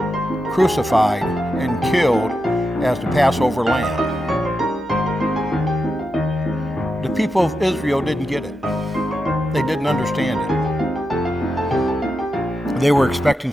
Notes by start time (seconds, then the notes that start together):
0.00 G#1 G#2 A#4 A#5
0.14 C5 C6
0.30 G#3 C4 D#4
0.45 A#4 A#5
0.60 D#2 D#3 G#4 G#5
0.76 G4 G5
0.90 G#3 C4 D#4 F4 F5
1.07 G4 G5
1.21 F1 F2 A4 A5
1.37 F4 F5
1.53 A3 C4 D#4
1.68 A4 A5
1.82 C2 C3 G4 G5
1.98 A4 A5
2.13 A3 C4 D#4 F4 F5
2.29 G4 G5
2.44 A#1 A#2 F4 F5
2.75 G#3 A#3 D4
3.06 F1 F2
3.37 G#3 A#3 D4
3.67 D#2 D#3 F5 F6
3.83 D#5 D#6
3.98 G3 C#4 D#4 D#5 D#6
4.29 A#1 A#2 C#5 C#6
4.45 C5 C6
4.59 G3 C#4 D#4 A#4 A#5
4.90 G#1 G#2 C5 C6
5.06 A#4 A#5
5.20 G#3 C4 D#4 C5 C6
5.36 G#4 G#5
5.52 D#2 D#3
5.67 G4 G5
5.84 G#3 C4 D#4
5.99 F4 F5
6.14 D#2 D#3 D#4 D#5
6.46 G#3 C4 D#4
6.76 G#1 G#2
7.08 G#3 C4 D#4
7.39 D#2 D#3
7.70 G3 A#3 D#4
8.01 A#1 A#2
8.32 G3 A#3 D#4
8.63 G#1 G#2 D#5 D#6
8.94 G#3 C4 D#4 C5 C6
9.11 C#5 C#6
9.25 D#2 D#3 C5 C6
9.56 G#3 C4 D#4 A#4 A#5
9.73 G#4 G#5
9.87 G#1 G#2 A#4 A#5
10.03 C5 C6
10.18 G#3 C4 D#4
10.35 A#4 A#5
10.49 D#2 D#3 G#4 G#5
10.65 G4 G5
10.79 G#3 C4 D#4 F4 F5
10.96 G4 G5
11.10 F1 F2 A4 A5
11.25 F4 F5
11.41 A3 C4 D#4
11.57 A4 A5
11.71 C2 C3 G4 G5
11.88 A4 A5
12.02 A3 C4 D#4 F4 F5
12.19 G4 G5
12.33 A#1 A#2 F4 F5
12.65 G#3 A#3 D4
12.96 F1 F2
13.26 G#3 A#3 D4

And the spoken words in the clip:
crucified and killed as the Passover lamb. The people of Israel didn't get it, they didn't understand it. They were expecting